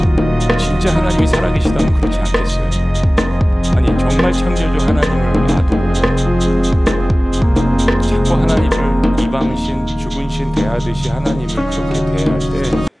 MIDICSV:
0, 0, Header, 1, 6, 480
1, 0, Start_track
1, 0, Tempo, 461538
1, 37, Time_signature, 4, 2, 24, 8
1, 13392, End_track
2, 0, Start_track
2, 0, Title_t, "Synth texture"
2, 0, Program_c, 0, 99
2, 9642, Note_on_c, 0, 63, 78
2, 9644, Note_on_c, 0, 75, 80
2, 13392, Note_off_c, 0, 63, 0
2, 13392, Note_off_c, 0, 75, 0
2, 13392, End_track
3, 0, Start_track
3, 0, Title_t, "Upright piano"
3, 0, Program_c, 1, 0
3, 0, Control_c, 1, 64, 127
3, 0, Note_on_c, 1, 58, 53
3, 0, Note_on_c, 1, 63, 56
3, 0, Note_on_c, 1, 65, 78
3, 0, Note_on_c, 1, 66, 54
3, 178, Note_off_c, 1, 58, 0
3, 898, Note_off_c, 1, 63, 0
3, 993, Note_on_c, 1, 63, 68
3, 1039, Note_off_c, 1, 66, 0
3, 1139, Note_off_c, 1, 65, 0
3, 1972, Control_c, 1, 64, 0
3, 2150, Control_c, 1, 64, 127
3, 2154, Note_off_c, 1, 63, 0
3, 4115, Note_on_c, 1, 60, 56
3, 5304, Note_off_c, 1, 60, 0
3, 5319, Note_on_c, 1, 60, 57
3, 6513, Note_on_c, 1, 53, 57
3, 6661, Note_off_c, 1, 60, 0
3, 6717, Note_on_c, 1, 56, 54
3, 7716, Note_on_c, 1, 58, 68
3, 7858, Note_off_c, 1, 53, 0
3, 7999, Note_off_c, 1, 56, 0
3, 8438, Note_on_c, 1, 56, 66
3, 8904, Note_off_c, 1, 58, 0
3, 8920, Note_on_c, 1, 58, 77
3, 9651, Control_c, 1, 64, 0
3, 9780, Note_off_c, 1, 56, 0
3, 9830, Control_c, 1, 64, 127
3, 9837, Note_off_c, 1, 58, 0
3, 9875, Note_on_c, 1, 63, 42
3, 11219, Note_off_c, 1, 63, 0
3, 12035, Note_on_c, 1, 61, 74
3, 12234, Note_on_c, 1, 65, 43
3, 12380, Note_on_c, 1, 66, 49
3, 13379, Note_off_c, 1, 61, 0
3, 13392, Note_off_c, 1, 65, 0
3, 13392, Note_off_c, 1, 66, 0
3, 13392, End_track
4, 0, Start_track
4, 0, Title_t, "Analog synth pad"
4, 0, Program_c, 2, 89
4, 0, Note_on_c, 2, 51, 83
4, 0, Note_on_c, 2, 54, 76
4, 0, Note_on_c, 2, 75, 87
4, 1957, Note_off_c, 2, 54, 0
4, 1958, Note_off_c, 2, 51, 0
4, 1961, Note_on_c, 2, 53, 74
4, 2534, Note_on_c, 2, 60, 79
4, 2600, Note_on_c, 2, 68, 71
4, 9637, Note_off_c, 2, 60, 0
4, 9637, Note_on_c, 2, 51, 66
4, 9639, Note_off_c, 2, 53, 0
4, 9639, Note_off_c, 2, 75, 0
4, 10140, Note_on_c, 2, 49, 71
4, 10152, Note_on_c, 2, 54, 67
4, 10942, Note_off_c, 2, 68, 0
4, 11477, Note_on_c, 2, 75, 66
4, 13392, Note_off_c, 2, 49, 0
4, 13392, Note_off_c, 2, 51, 0
4, 13392, Note_off_c, 2, 54, 0
4, 13392, Note_off_c, 2, 75, 0
4, 13392, End_track
5, 0, Start_track
5, 0, Title_t, "Detuned saw bass"
5, 0, Program_c, 3, 39
5, 0, Note_on_c, 3, 27, 86
5, 1939, Note_off_c, 3, 27, 0
5, 1954, Note_on_c, 3, 29, 85
5, 9618, Note_off_c, 3, 29, 0
5, 9634, Note_on_c, 3, 27, 79
5, 13392, Note_off_c, 3, 27, 0
5, 13392, End_track
6, 0, Start_track
6, 0, Title_t, "Drums"
6, 34, Note_on_c, 9, 36, 110
6, 138, Note_off_c, 9, 36, 0
6, 184, Note_on_c, 9, 61, 47
6, 288, Note_off_c, 9, 61, 0
6, 424, Note_on_c, 9, 82, 50
6, 514, Note_on_c, 9, 37, 109
6, 528, Note_off_c, 9, 82, 0
6, 618, Note_off_c, 9, 37, 0
6, 665, Note_on_c, 9, 82, 42
6, 769, Note_off_c, 9, 82, 0
6, 906, Note_on_c, 9, 82, 50
6, 1010, Note_off_c, 9, 82, 0
6, 1146, Note_on_c, 9, 82, 42
6, 1233, Note_on_c, 9, 36, 105
6, 1238, Note_on_c, 9, 61, 58
6, 1250, Note_off_c, 9, 82, 0
6, 1337, Note_off_c, 9, 36, 0
6, 1342, Note_off_c, 9, 61, 0
6, 1388, Note_on_c, 9, 37, 100
6, 1388, Note_on_c, 9, 82, 52
6, 1492, Note_off_c, 9, 37, 0
6, 1492, Note_off_c, 9, 82, 0
6, 1624, Note_on_c, 9, 36, 58
6, 1719, Note_on_c, 9, 61, 59
6, 1728, Note_off_c, 9, 36, 0
6, 1823, Note_off_c, 9, 61, 0
6, 1866, Note_on_c, 9, 61, 59
6, 1866, Note_on_c, 9, 82, 52
6, 1954, Note_on_c, 9, 36, 105
6, 1970, Note_off_c, 9, 61, 0
6, 1970, Note_off_c, 9, 82, 0
6, 2058, Note_off_c, 9, 36, 0
6, 2109, Note_on_c, 9, 61, 50
6, 2213, Note_off_c, 9, 61, 0
6, 2346, Note_on_c, 9, 82, 48
6, 2436, Note_on_c, 9, 37, 103
6, 2450, Note_off_c, 9, 82, 0
6, 2540, Note_off_c, 9, 37, 0
6, 2588, Note_on_c, 9, 82, 41
6, 2692, Note_off_c, 9, 82, 0
6, 2830, Note_on_c, 9, 82, 51
6, 2934, Note_off_c, 9, 82, 0
6, 3069, Note_on_c, 9, 82, 38
6, 3156, Note_on_c, 9, 36, 104
6, 3173, Note_off_c, 9, 82, 0
6, 3260, Note_off_c, 9, 36, 0
6, 3307, Note_on_c, 9, 37, 103
6, 3307, Note_on_c, 9, 61, 59
6, 3307, Note_on_c, 9, 82, 52
6, 3411, Note_off_c, 9, 37, 0
6, 3411, Note_off_c, 9, 61, 0
6, 3411, Note_off_c, 9, 82, 0
6, 3546, Note_on_c, 9, 36, 101
6, 3650, Note_off_c, 9, 36, 0
6, 3787, Note_on_c, 9, 82, 50
6, 3877, Note_on_c, 9, 36, 106
6, 3891, Note_off_c, 9, 82, 0
6, 3981, Note_off_c, 9, 36, 0
6, 4030, Note_on_c, 9, 61, 55
6, 4134, Note_off_c, 9, 61, 0
6, 4267, Note_on_c, 9, 82, 51
6, 4359, Note_on_c, 9, 37, 96
6, 4371, Note_off_c, 9, 82, 0
6, 4463, Note_off_c, 9, 37, 0
6, 4508, Note_on_c, 9, 82, 42
6, 4612, Note_off_c, 9, 82, 0
6, 4746, Note_on_c, 9, 82, 49
6, 4850, Note_off_c, 9, 82, 0
6, 4987, Note_on_c, 9, 82, 39
6, 5076, Note_on_c, 9, 36, 95
6, 5078, Note_on_c, 9, 61, 60
6, 5091, Note_off_c, 9, 82, 0
6, 5180, Note_off_c, 9, 36, 0
6, 5182, Note_off_c, 9, 61, 0
6, 5228, Note_on_c, 9, 37, 99
6, 5228, Note_on_c, 9, 82, 51
6, 5332, Note_off_c, 9, 37, 0
6, 5332, Note_off_c, 9, 82, 0
6, 5559, Note_on_c, 9, 61, 59
6, 5663, Note_off_c, 9, 61, 0
6, 5708, Note_on_c, 9, 61, 65
6, 5708, Note_on_c, 9, 82, 52
6, 5796, Note_on_c, 9, 36, 102
6, 5812, Note_off_c, 9, 61, 0
6, 5812, Note_off_c, 9, 82, 0
6, 5900, Note_off_c, 9, 36, 0
6, 5948, Note_on_c, 9, 61, 55
6, 6052, Note_off_c, 9, 61, 0
6, 6187, Note_on_c, 9, 82, 50
6, 6276, Note_on_c, 9, 37, 96
6, 6291, Note_off_c, 9, 82, 0
6, 6380, Note_off_c, 9, 37, 0
6, 6425, Note_on_c, 9, 82, 44
6, 6529, Note_off_c, 9, 82, 0
6, 6666, Note_on_c, 9, 82, 54
6, 6770, Note_off_c, 9, 82, 0
6, 6907, Note_on_c, 9, 82, 41
6, 6995, Note_on_c, 9, 36, 98
6, 7011, Note_off_c, 9, 82, 0
6, 7099, Note_off_c, 9, 36, 0
6, 7143, Note_on_c, 9, 37, 98
6, 7143, Note_on_c, 9, 61, 65
6, 7143, Note_on_c, 9, 82, 54
6, 7247, Note_off_c, 9, 37, 0
6, 7247, Note_off_c, 9, 61, 0
6, 7247, Note_off_c, 9, 82, 0
6, 7384, Note_on_c, 9, 36, 96
6, 7488, Note_off_c, 9, 36, 0
6, 7627, Note_on_c, 9, 82, 57
6, 7714, Note_on_c, 9, 36, 107
6, 7731, Note_off_c, 9, 82, 0
6, 7818, Note_off_c, 9, 36, 0
6, 7865, Note_on_c, 9, 61, 54
6, 7865, Note_on_c, 9, 82, 31
6, 7969, Note_off_c, 9, 61, 0
6, 7969, Note_off_c, 9, 82, 0
6, 8104, Note_on_c, 9, 82, 56
6, 8196, Note_on_c, 9, 37, 98
6, 8208, Note_off_c, 9, 82, 0
6, 8300, Note_off_c, 9, 37, 0
6, 8347, Note_on_c, 9, 82, 43
6, 8451, Note_off_c, 9, 82, 0
6, 8587, Note_on_c, 9, 82, 52
6, 8691, Note_off_c, 9, 82, 0
6, 8828, Note_on_c, 9, 82, 44
6, 8915, Note_on_c, 9, 36, 99
6, 8917, Note_on_c, 9, 61, 64
6, 8932, Note_off_c, 9, 82, 0
6, 9019, Note_off_c, 9, 36, 0
6, 9021, Note_off_c, 9, 61, 0
6, 9066, Note_on_c, 9, 37, 95
6, 9066, Note_on_c, 9, 82, 55
6, 9170, Note_off_c, 9, 37, 0
6, 9170, Note_off_c, 9, 82, 0
6, 9397, Note_on_c, 9, 61, 67
6, 9501, Note_off_c, 9, 61, 0
6, 9548, Note_on_c, 9, 61, 70
6, 9548, Note_on_c, 9, 82, 58
6, 9652, Note_off_c, 9, 61, 0
6, 9652, Note_off_c, 9, 82, 0
6, 9786, Note_on_c, 9, 61, 49
6, 9786, Note_on_c, 9, 82, 42
6, 9890, Note_off_c, 9, 61, 0
6, 9890, Note_off_c, 9, 82, 0
6, 10029, Note_on_c, 9, 82, 50
6, 10133, Note_off_c, 9, 82, 0
6, 10270, Note_on_c, 9, 82, 42
6, 10374, Note_off_c, 9, 82, 0
6, 10512, Note_on_c, 9, 82, 49
6, 10616, Note_off_c, 9, 82, 0
6, 10752, Note_on_c, 9, 82, 28
6, 10856, Note_off_c, 9, 82, 0
6, 10991, Note_on_c, 9, 61, 58
6, 10991, Note_on_c, 9, 82, 51
6, 11095, Note_off_c, 9, 61, 0
6, 11095, Note_off_c, 9, 82, 0
6, 11231, Note_on_c, 9, 82, 28
6, 11335, Note_off_c, 9, 82, 0
6, 11469, Note_on_c, 9, 82, 53
6, 11573, Note_off_c, 9, 82, 0
6, 11710, Note_on_c, 9, 61, 50
6, 11710, Note_on_c, 9, 82, 40
6, 11814, Note_off_c, 9, 61, 0
6, 11814, Note_off_c, 9, 82, 0
6, 11948, Note_on_c, 9, 82, 52
6, 12052, Note_off_c, 9, 82, 0
6, 12187, Note_on_c, 9, 82, 40
6, 12291, Note_off_c, 9, 82, 0
6, 12424, Note_on_c, 9, 82, 48
6, 12528, Note_off_c, 9, 82, 0
6, 12668, Note_on_c, 9, 82, 29
6, 12755, Note_on_c, 9, 61, 54
6, 12772, Note_off_c, 9, 82, 0
6, 12859, Note_off_c, 9, 61, 0
6, 12905, Note_on_c, 9, 82, 51
6, 13009, Note_off_c, 9, 82, 0
6, 13145, Note_on_c, 9, 82, 29
6, 13236, Note_on_c, 9, 61, 60
6, 13249, Note_off_c, 9, 82, 0
6, 13340, Note_off_c, 9, 61, 0
6, 13392, End_track
0, 0, End_of_file